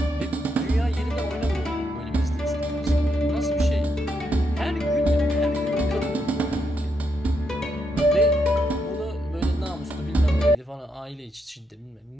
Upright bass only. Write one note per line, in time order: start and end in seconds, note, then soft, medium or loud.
0.00 0.62 D2 medium
0.69 1.34 D2 medium
1.43 2.07 D2 medium
2.14 2.79 D2 medium
2.87 3.52 D2 medium
3.59 4.24 D2 medium
4.32 4.97 D2 medium
5.05 5.70 D2 medium
5.80 6.44 D2 medium
6.52 7.16 D2 medium
7.24 7.89 D2 medium
7.96 8.61 D2 medium
8.71 9.35 D2 medium
9.42 10.07 D2 medium
10.16 10.55 D2 loud